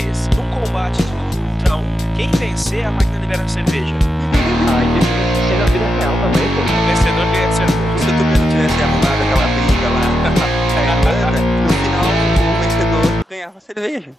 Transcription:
0.00 0.95 A#1 medium
0.32 kick loud
0.32 closed hi-hat medium
0.65 closed hi-hat medium
0.99 1.30 F#1 medium
0.99 snare loud
0.99 closed hi-hat medium
1.32 2.62 A1 medium
1.32 closed hi-hat medium
1.66 kick loud
1.66 closed hi-hat medium
1.99 closed hi-hat medium
2.33 snare loud
2.33 closed hi-hat medium
2.66 3.62 A1 medium
2.66 closed hi-hat medium
3.00 kick loud
3.00 closed hi-hat medium
3.34 closed hi-hat medium
3.66 4.30 D#2 medium
3.66 snare loud
3.66 closed hi-hat medium
4.01 kick medium
4.01 closed hi-hat medium
4.33 4.97 D#1 medium
4.33 4.99 D#2 medium
4.33 4.99 A#2 loud
4.33 5.00 D#3 medium
4.33 kick loud
4.33 closed hi-hat medium
4.67 closed hi-hat medium
5.00 6.31 A#1 medium
5.00 6.33 A#2 medium
5.00 6.34 F3 medium
5.00 6.34 A#3 medium
5.00 snare loud
5.00 closed hi-hat medium
5.35 closed hi-hat medium
5.67 kick loud
5.67 closed hi-hat medium
6.01 closed hi-hat medium
6.33 6.66 F#1 medium
6.33 6.66 F#2 medium
6.33 6.66 C#3 medium
6.33 6.67 F#3 medium
6.33 snare loud
6.33 closed hi-hat medium
6.66 7.98 A1 medium
6.66 8.00 A2 medium
6.66 8.01 E3 medium
6.66 8.01 A3 loud
6.66 closed hi-hat medium
7.01 kick medium
7.01 closed hi-hat medium
7.34 closed hi-hat medium
7.68 snare loud
7.68 closed hi-hat medium
8.01 8.65 D#2 medium
8.01 8.67 D#3 medium
8.01 8.68 A#3 medium
8.01 8.68 D#4 medium
8.01 closed hi-hat medium
8.35 kick loud
8.35 closed hi-hat medium
8.68 9.00 D#1 medium
8.68 9.01 D#2 medium
8.68 9.01 A#2 medium
8.68 9.01 D#3 medium
8.68 closed hi-hat medium
9.02 9.33 G#1 medium
9.02 9.34 G#2 medium
9.02 9.35 D#3 medium
9.02 9.35 G#3 medium
9.02 snare loud
9.02 closed hi-hat medium
9.20 snare soft
9.34 9.67 A#1 medium
9.34 9.68 A#2 medium
9.34 9.68 F3 medium
9.34 9.68 A#3 loud
9.34 kick medium
9.34 closed hi-hat medium
9.68 10.32 D#1 medium
9.68 10.34 D#2 medium
9.68 10.34 A#2 medium
9.68 10.35 D#3 medium
9.68 kick medium
9.68 closed hi-hat medium
10.03 closed hi-hat medium
10.35 11.66 A#1 medium
10.35 11.68 A#2 medium
10.35 11.68 F3 medium
10.35 11.69 A#3 loud
10.35 snare loud
10.35 closed hi-hat medium
10.69 closed hi-hat medium
11.03 kick medium
11.03 closed hi-hat medium
11.37 closed hi-hat medium
11.69 12.01 F#1 loud
11.69 12.01 F#2 medium
11.69 12.02 C#3 medium
11.69 12.02 F#3 loud
11.69 snare loud
11.69 closed hi-hat medium
12.02 13.22 A1 medium
12.02 13.22 A2 medium
12.02 13.22 E3 medium
12.02 13.22 A3 loud
12.02 closed hi-hat medium
12.36 kick medium
12.36 closed hi-hat medium
12.70 closed hi-hat medium
13.03 snare loud
13.03 closed hi-hat medium

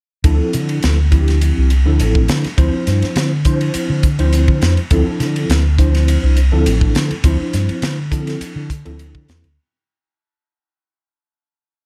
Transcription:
0.24 0.38 D2 medium
0.24 0.97 F3 medium
0.24 0.97 C4 medium
0.24 0.97 D4 medium
0.24 0.97 E4 medium
0.24 0.97 A4 medium
0.24 kick medium
0.24 hi-hat pedal medium
0.24 ride medium
0.41 muted fingered electric bass stroke soft
0.53 0.80 D3 medium
0.53 hi-hat pedal medium
0.53 ride medium
0.69 ride medium
0.83 1.50 D2 medium
0.83 snare loud
0.83 hi-hat pedal medium
0.83 ride medium
1.11 1.71 F3 medium
1.11 1.71 C4 medium
1.11 1.71 D4 medium
1.11 1.71 E4 medium
1.11 1.72 G4 medium
1.11 kick medium
1.11 hi-hat pedal medium
1.11 ride medium
1.28 snare soft
1.28 ride medium
1.41 hi-hat pedal medium
1.41 ride medium
1.58 1.84 C2 medium
1.70 hi-hat pedal medium
1.70 ride medium
1.85 1.99 D2 medium
1.85 2.45 F3 medium
1.85 2.45 C4 medium
1.85 2.45 D4 medium
1.85 2.45 E4 medium
1.85 2.45 A4 medium
2.00 2.26 A1 medium
2.00 hi-hat pedal medium
2.00 ride medium
2.15 kick medium
2.28 2.43 D3 medium
2.28 snare loud
2.28 hi-hat pedal medium
2.28 ride medium
2.44 muted fingered electric bass stroke soft
2.44 snare soft
2.44 ride soft
2.57 2.72 D2 medium
2.57 3.30 F3 medium
2.57 3.30 C4 medium
2.57 3.30 D4 medium
2.57 3.30 E4 medium
2.57 3.30 C5 medium
2.57 kick medium
2.57 hi-hat pedal medium
2.57 ride medium
2.74 muted fingered electric bass stroke soft
2.87 3.01 G2 medium
2.87 snare soft
2.87 hi-hat pedal medium
2.87 ride medium
3.02 muted fingered electric bass stroke soft
3.02 snare soft
3.02 ride medium
3.16 3.68 D3 medium
3.16 snare medium
3.16 hi-hat pedal medium
3.16 ride medium
3.45 4.05 F3 medium
3.45 4.05 C4 medium
3.45 4.05 D4 medium
3.45 4.05 E4 medium
3.45 4.05 C5 medium
3.45 kick medium
3.45 hi-hat pedal medium
3.45 ride medium
3.61 ride medium
3.74 muted fingered electric bass stroke soft
3.74 hi-hat pedal medium
3.74 ride medium
3.90 4.16 D3 medium
4.03 kick medium
4.03 hi-hat pedal medium
4.03 ride medium
4.18 4.45 D2 medium
4.18 4.78 F3 medium
4.18 4.78 C4 medium
4.18 4.79 D4 medium
4.18 4.79 E4 medium
4.18 4.79 C5 medium
4.18 ride medium
4.33 hi-hat pedal medium
4.33 ride medium
4.48 4.61 D3 medium
4.48 kick medium
4.61 4.76 F2 medium
4.61 snare loud
4.61 hi-hat pedal medium
4.61 ride soft
4.77 ride soft
4.91 5.05 D2 medium
4.91 5.63 F3 medium
4.91 5.64 C4 medium
4.91 5.64 D4 medium
4.91 5.64 E4 medium
4.91 5.63 A4 medium
4.91 kick loud
4.91 hi-hat pedal medium
4.91 ride medium
5.07 muted fingered electric bass stroke soft
5.20 5.46 D3 medium
5.20 snare soft
5.20 hi-hat pedal medium
5.20 ride medium
5.36 ride medium
5.49 6.16 D2 medium
5.49 snare loud
5.49 hi-hat pedal medium
5.49 ride medium
5.78 6.38 F3 medium
5.78 6.38 C4 medium
5.78 6.38 D4 medium
5.78 6.38 E4 medium
5.78 6.38 C5 medium
5.78 kick medium
5.78 hi-hat pedal medium
5.78 ride medium
5.95 snare soft
5.95 ride medium
6.08 hi-hat pedal medium
6.08 ride medium
6.23 6.49 C2 medium
6.37 hi-hat pedal medium
6.37 ride medium
6.52 6.65 D2 medium
6.52 7.12 F3 medium
6.52 7.12 C4 medium
6.52 7.12 D4 medium
6.52 7.12 E4 medium
6.52 7.12 A4 medium
6.66 6.92 A1 medium
6.66 hi-hat pedal medium
6.66 ride medium
6.81 kick medium
6.95 7.09 D3 medium
6.95 snare medium
6.95 hi-hat pedal medium
6.95 ride medium
7.11 muted fingered electric bass stroke soft
7.11 ride medium
7.24 7.38 D2 medium
7.24 7.97 F3 medium
7.24 7.97 C4 medium
7.24 7.97 D4 medium
7.24 7.97 E4 medium
7.24 7.97 C5 medium
7.24 kick medium
7.24 hi-hat pedal medium
7.24 ride medium
7.40 muted fingered electric bass stroke soft
7.53 7.68 G2 medium
7.53 snare soft
7.53 hi-hat pedal medium
7.53 ride medium
7.69 muted fingered electric bass stroke soft
7.69 ride medium
7.82 8.35 D3 medium
7.82 snare medium
7.82 hi-hat pedal medium
7.82 ride medium
8.11 8.71 F3 medium
8.11 8.71 C4 medium
8.11 8.71 D4 medium
8.11 8.71 E4 medium
8.11 8.71 A4 medium
8.11 kick medium
8.11 hi-hat pedal medium
8.11 ride medium
8.27 snare soft
8.27 ride medium
8.41 muted fingered electric bass stroke soft
8.41 hi-hat pedal medium
8.41 ride medium
8.56 8.82 D3 medium
8.70 kick medium
8.70 hi-hat pedal medium
8.70 ride medium
8.85 9.12 D2 medium
8.85 9.45 F3 medium
8.85 9.45 C4 medium
8.85 9.45 D4 medium
8.85 9.45 E4 medium
8.85 9.45 A4 medium
8.85 ride medium
8.99 hi-hat pedal medium
8.99 ride medium
9.15 9.27 D3 medium
9.15 kick medium
9.28 9.42 E2 medium
9.28 snare medium
9.28 hi-hat pedal medium
9.28 ride soft
9.44 9.56 D2 medium
9.44 ride soft

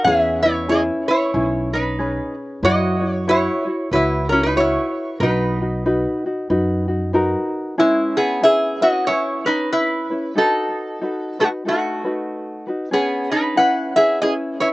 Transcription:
0.04 0.89 E2 medium
0.04 0.44 C#4 medium
0.04 0.44 E4 medium
0.04 0.43 G#4 medium
0.04 0.42 G#4 medium
0.04 0.42 B4 medium
0.04 0.44 E5 medium
0.43 0.68 C#4 soft
0.43 0.69 E4 soft
0.43 0.69 E4 medium
0.43 0.69 B4 medium
0.43 0.70 C#5 medium
0.68 1.08 C#4 medium
0.68 1.08 E4 medium
0.68 1.07 G#4 medium
0.68 0.82 G#4 medium
0.68 1.07 B4 medium
0.68 0.80 D#5 medium
1.08 1.33 C#4 soft
1.08 1.34 E4 soft
1.08 1.70 E4 medium
1.08 1.34 B4 soft
1.08 1.74 C#5 medium
1.34 2.18 B1 medium
1.34 1.73 C#4 medium
1.34 1.73 E4 medium
1.34 1.72 G#4 medium
1.34 1.71 B4 medium
1.72 1.98 C#4 soft
1.72 2.34 D#4 medium
1.72 1.98 B4 medium
1.72 2.33 B4 medium
1.99 2.64 C#4 medium
1.99 2.63 G#4 medium
1.99 2.63 B4 medium
2.63 3.47 F#2 medium
2.63 3.02 E4 medium
2.63 3.01 F#4 medium
2.63 3.25 F#4 medium
2.63 3.00 B4 medium
2.63 2.99 C#5 medium
2.63 3.15 D#5 loud
3.01 3.27 E4 soft
3.01 3.26 F#4 soft
3.01 3.27 C#5 medium
3.15 3.28 C#5 loud
3.27 3.66 E4 medium
3.27 3.89 E4 medium
3.27 3.65 F#4 medium
3.27 3.65 B4 medium
3.27 3.64 C#5 medium
3.27 3.89 C#5 loud
3.65 3.91 E4 soft
3.65 3.92 F#4 soft
3.65 3.91 C#5 soft
3.91 4.75 C#2 medium
3.91 4.31 E4 medium
3.91 4.29 E4 medium
3.91 4.30 F#4 medium
3.91 4.29 B4 medium
3.91 4.29 C#5 medium
4.29 4.43 C#4 medium
4.29 4.55 E4 soft
4.29 4.56 F#4 soft
4.29 4.43 A#4 medium
4.29 4.56 C#5 medium
4.43 4.57 D#4 medium
4.43 4.57 B4 medium
4.56 5.21 E4 medium
4.56 5.22 F#4 medium
4.56 5.21 B4 medium
4.56 5.20 C#5 medium
4.56 5.21 C#5 medium
4.60 5.19 E4 medium
5.20 6.04 B1 medium
5.20 5.60 D#4 medium
5.20 7.11 D#4 medium
5.20 5.60 F#4 medium
5.20 7.10 B4 medium
5.20 5.59 B4 medium
5.61 5.85 D#4 soft
5.61 5.85 F#4 soft
5.86 6.24 D#4 medium
5.86 6.24 F#4 medium
5.86 6.24 B4 medium
6.26 6.49 D#4 soft
6.26 6.50 F#4 soft
6.50 7.34 F#2 medium
6.50 6.88 D#4 medium
6.50 6.87 F#4 medium
6.50 6.88 B4 medium
6.88 7.13 D#4 soft
6.88 7.13 F#4 soft
7.13 7.77 D#4 medium
7.13 7.78 F#4 medium
7.13 7.78 A#4 medium
7.13 7.79 B4 medium
7.78 8.15 G#3 medium
7.78 8.41 C#4 medium
7.78 8.42 E4 medium
7.78 8.19 E4 medium
7.78 8.40 G#4 medium
7.78 8.43 B4 medium
8.17 8.41 B3 medium
8.17 8.41 G#4 medium
8.41 8.81 C#4 medium
8.41 8.81 E4 medium
8.41 8.81 G#4 medium
8.41 8.80 G#4 medium
8.41 8.80 B4 medium
8.41 8.82 E5 medium
8.81 9.07 C#4 soft
8.81 9.08 E4 soft
8.81 9.06 F#4 medium
8.81 9.07 B4 soft
8.81 9.08 D#5 medium
9.07 9.46 C#4 medium
9.07 9.43 E4 medium
9.07 9.47 E4 medium
9.07 9.44 G#4 medium
9.07 9.44 B4 medium
9.07 9.47 C#5 loud
9.45 10.11 C#4 soft
9.45 9.71 D#4 medium
9.45 10.10 B4 medium
9.45 9.70 B4 medium
9.72 10.33 E4 medium
9.72 10.38 B4 medium
10.10 10.36 C#4 soft
10.10 10.36 E4 soft
10.10 10.35 B4 soft
10.35 11.00 D#4 medium
10.35 11.36 D#4 medium
10.35 11.01 F#4 medium
10.35 11.00 A4 medium
10.35 11.41 A4 medium
10.35 11.03 B4 medium
11.01 11.39 D#4 medium
11.01 11.39 F#4 medium
11.01 11.39 A4 medium
11.01 11.38 B4 medium
11.39 11.47 A3 medium
11.39 11.65 D#4 soft
11.39 11.65 F#4 soft
11.39 11.48 F#4 medium
11.39 11.65 B4 soft
11.65 12.65 A3 medium
11.65 12.04 D#4 medium
11.65 12.04 F#4 medium
11.65 12.65 F#4 medium
11.65 12.03 A4 medium
11.65 12.03 B4 medium
12.04 12.68 D#4 soft
12.04 12.67 F#4 soft
12.04 12.67 B4 soft
12.67 12.92 D#4 soft
12.67 12.91 F#4 soft
12.67 12.92 B4 medium
12.91 13.29 B3 medium
12.91 13.57 C#4 medium
12.91 13.55 G#4 medium
12.91 13.31 G#4 medium
12.91 13.55 B4 medium
13.32 13.56 D#4 medium
13.32 13.58 B4 medium
13.56 13.95 C#4 medium
13.56 13.95 E4 medium
13.56 13.95 G#4 medium
13.56 13.94 B4 medium
13.56 13.96 F#5 medium
13.96 14.21 C#4 soft
13.96 14.22 E4 soft
13.96 14.20 G#4 medium
13.96 14.21 B4 soft
13.96 14.21 E5 loud
14.21 14.60 C#4 medium
14.21 14.60 E4 medium
14.21 14.60 G#4 medium
14.21 14.33 G#4 medium
14.21 14.59 B4 medium
14.21 14.32 D#5 medium
14.60 14.72 C#4 soft
14.60 14.68 E4 medium
14.60 14.72 E4 soft
14.60 14.72 B4 medium
14.60 14.67 C#5 medium

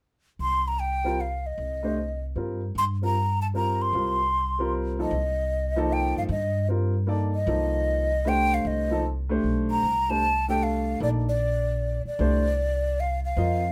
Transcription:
0.39 1.53 C2 medium
0.39 0.69 C6 medium
0.68 0.82 A#5 medium
0.80 1.22 G5 medium
1.04 1.16 G3 medium
1.04 1.17 C4 medium
1.04 1.17 F4 medium
1.04 1.17 A#4 medium
1.21 1.48 F5 medium
1.46 2.24 D#5 medium
1.58 2.32 C2 medium
1.83 1.95 A3 medium
1.83 1.96 D4 soft
1.83 1.96 G4 soft
1.83 1.96 C5 medium
2.36 2.72 G2 medium
2.36 2.59 G3 soft
2.36 2.60 C4 soft
2.36 2.60 F4 soft
2.36 2.60 A#4 medium
2.75 3.89 G2 medium
2.75 2.84 C6 loud
3.02 3.14 G3 soft
3.02 3.14 C4 soft
3.02 3.14 F4 soft
3.02 3.14 A#4 medium
3.02 3.40 A#5 medium
3.42 3.48 A5 medium
3.54 3.92 G3 soft
3.54 3.92 C4 soft
3.54 3.93 F4 soft
3.54 3.94 A#4 medium
3.54 3.83 A#5 medium
3.82 4.73 C6 medium
3.93 5.07 C2 medium
3.93 4.17 G3 soft
3.93 4.17 C4 soft
3.93 4.17 F4 soft
3.93 4.18 A#4 medium
4.59 4.95 G3 medium
4.59 4.96 C4 medium
4.59 4.96 F4 medium
4.59 4.96 A#4 medium
4.99 5.10 F3 medium
4.99 5.11 A#3 medium
4.99 5.11 D#4 medium
4.99 5.11 A4 medium
4.99 5.94 D#5 medium
5.11 6.12 C2 medium
5.76 6.26 F3 medium
5.76 6.27 A#3 medium
5.76 6.27 D#4 medium
5.76 6.27 A4 medium
5.93 6.17 G5 medium
6.16 6.28 G2 medium
6.16 6.23 F5 medium
6.29 7.43 G2 medium
6.29 6.67 D#5 medium
6.68 6.92 G3 soft
6.68 6.92 C4 soft
6.68 6.93 F4 soft
6.68 6.93 A#4 medium
7.07 7.31 A#3 medium
7.07 7.31 D#4 medium
7.07 7.32 A4 medium
7.07 7.32 D5 medium
7.35 8.30 D#5 medium
7.46 8.61 C2 medium
7.46 8.07 F3 soft
7.46 8.07 A#3 medium
7.46 8.08 D#4 medium
7.46 8.08 A4 medium
8.25 8.85 A3 medium
8.25 8.86 D4 medium
8.25 8.86 G4 medium
8.25 8.87 C5 medium
8.25 8.56 G5 loud
8.54 8.69 F5 medium
8.65 9.39 C2 medium
8.65 9.05 D#5 medium
8.90 9.03 F3 medium
8.90 9.03 A#3 medium
8.90 9.03 D#4 medium
8.90 9.04 A4 medium
9.29 9.80 A3 medium
9.29 9.80 D4 medium
9.29 9.80 G4 medium
9.29 9.81 C5 medium
9.44 9.80 B1 medium
9.71 10.12 A#5 medium
9.83 10.97 C2 medium
10.09 10.21 A3 medium
10.09 10.21 D4 medium
10.09 10.21 G4 medium
10.09 10.22 C5 medium
10.09 10.49 A5 loud
10.48 10.98 A3 medium
10.48 10.98 D4 medium
10.48 10.99 G4 medium
10.48 10.99 A4 medium
10.48 10.65 G5 medium
10.63 11.02 F5 medium
11.00 12.01 A#1 medium
11.00 11.24 A#3 medium
11.00 11.24 D#4 medium
11.00 11.25 A4 soft
11.00 11.25 D5 medium
11.00 11.09 D5 medium
11.29 12.02 D5 medium
12.05 13.02 D5 medium
12.05 muted upright bass stroke soft
12.19 13.33 C2 medium
12.19 12.42 A3 medium
12.19 12.42 D4 medium
12.19 12.43 G4 medium
12.19 12.43 C5 medium
13.00 13.24 F5 medium
13.24 13.71 F5 medium
13.37 13.71 F2 medium
13.37 13.60 C4 medium
13.37 13.60 F4 medium
13.37 13.60 A#4 soft
13.37 13.61 D#5 medium

